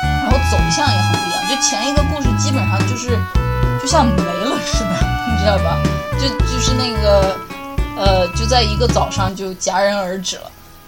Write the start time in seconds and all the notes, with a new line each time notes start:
Already playing: F#5
0.03 D2 D4, closed hi-hat
0.30 E2 E4 G#5, kick, closed hi-hat
0.58 E3, kick, closed hi-hat
0.86 G#2 E4, closed hi-hat
1.14 snare, closed hi-hat
1.42 D4, closed hi-hat
1.69 D4, closed hi-hat
1.97 E2, kick, closed hi-hat
2.25 G#2 E4, kick, closed hi-hat
2.53 E4, closed hi-hat
2.66 G#2
2.80 snare, closed hi-hat
3.08 F#2 F#4, closed hi-hat
3.35 B1 A4 B4, kick, closed hi-hat
3.63 B2, kick, closed hi-hat
3.90 D2 D4 C#5, closed hi-hat
4.18 E4 D5, snare, closed hi-hat
4.46 D4, closed hi-hat
4.73 E5, kick, closed hi-hat
5.01 B1 D4 F#5, kick, closed hi-hat
5.29 E2, closed hi-hat
5.57 B3 D5, snare, closed hi-hat
5.70 D2
5.85 snare, closed hi-hat
6.12 B1 D4 B4, closed hi-hat
6.39 A1 E4 A4, kick, closed hi-hat
6.67 A2, kick, closed hi-hat
6.95 C#2 E4, closed hi-hat
7.22 snare, closed hi-hat
7.50 C#4, snare, closed hi-hat
7.78 D4, kick, closed hi-hat
8.05 A1 E4, kick, closed hi-hat
8.33 C#2 E4, closed hi-hat
8.62 closed hi-hat
8.76 C#2
8.89 C#4, snare, closed hi-hat
9.16 A1, closed hi-hat